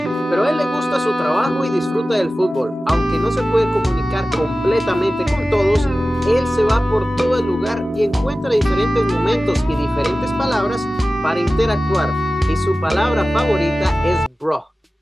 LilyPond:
<<
  \new Staff \with { instrumentName = "Tenor saxophone" } { \time 6/8 \key e \dorian \tempo 4. = 42 b2~ b8 r8 | g'8 a'8 fis'8 e'4 d'8 | b2~ b8 r8 | g'8 a'16 d'16 e'4 fis'8 g'8 |
fis'4. d'4 a'8 | }
  \new Staff \with { instrumentName = "Tine electric piano" } { \time 6/8 \key e \dorian << { r2 b''8 e''8 | r2. | r2 e''8 b''8 | r2. |
r2 e''8 a''8 | } \\ { <e b d' fis' g'>4 r8 <e b d' fis' g'>4 r8 | <a, a b d' fis' g'>4 r8 <a, a b d' dis' e'>4 r8 | <e b d' fis' g'>4 r8 <e b d' fis' a'>4 r8 | <a, a b d' g'>4 r8 <a, g a b d' fis'>4 r8 |
<d a cis' e' fis'>4 r8 <d a e' a' cis''>4 r8 | } >> }
  \new Staff \with { instrumentName = "Fingered electric bass" } { \clef bass \time 6/8 \key e \dorian r2. | a,,4 b,,4. fis,,8 | e,,4 g,,8 e,,4 g,,8 | a,,4 b,,4. cis,8 |
d,4 fis,8 d,4 e,,8 | }
  \new DrumStaff \with { instrumentName = "Drums" } \drummode { \time 6/8 r4. r4. | <hh bd>8 hh8 <hh bd>8 <hh ss>8 hh8 <hh bd>8 | <hh bd>8 hh8 <hh bd>8 <hh ss>8 hh8 <hh bd>8 | <hh bd>8 hh8 <hh bd>8 <hh ss>8 hh8 <hh bd>8 |
<hh bd>8 hh8 <hh bd>8 <hh ss>8 hh8 <hh bd>8 | }
>>